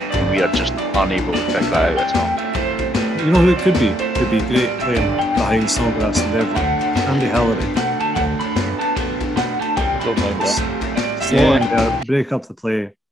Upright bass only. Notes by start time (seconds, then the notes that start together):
0.14 G1
0.37 muted upright bass stroke
0.53 B1
0.94 D2
1.18 C2
1.34 E2
1.58 B1
1.75 C2
2.14 E2
2.55 G2
2.79 G2
2.94 A2
3.19 muted upright bass stroke
3.35 C2
3.76 E2
4.00 muted upright bass stroke
4.16 G2
4.40 F2
4.56 A2
4.79 A1
4.97 G1
5.20 muted upright bass stroke
5.36 B1
5.60 muted upright bass stroke
5.76 D2
6.00 D2
6.15 E2
6.40 muted upright bass stroke
6.57 D2
6.95 F#2
7.18 muted upright bass stroke
7.36 A2
7.60 G2
7.74 B2
7.99 D3
8.16 D2
8.55 F#2
8.97 A2
9.21 A2
9.36 B2
9.60 muted upright bass stroke
9.77 C2
10.18 E2
10.41 muted upright bass stroke
10.57 G2
10.81 F2
10.97 A2
11.21 F1
11.37 G1
11.60 muted upright bass stroke
11.77 B1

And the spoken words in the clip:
and we are just unable to pick that out at all. You know who it could be? Who'd be great playing behind Snodgrass and Devlin? Andy Halliday. I don't mind that. Just Slow in there, break up the play.